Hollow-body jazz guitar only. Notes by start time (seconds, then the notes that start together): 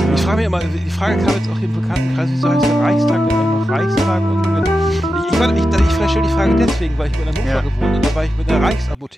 Already playing: G3 B3 F4 A4
1.07 G3 B3 F4 A4
5.33 G3 A#3 E4
6.45 G3 A#3 E4
7.81 G3 B3 F4 A4
8.49 G3 B3 F4 A4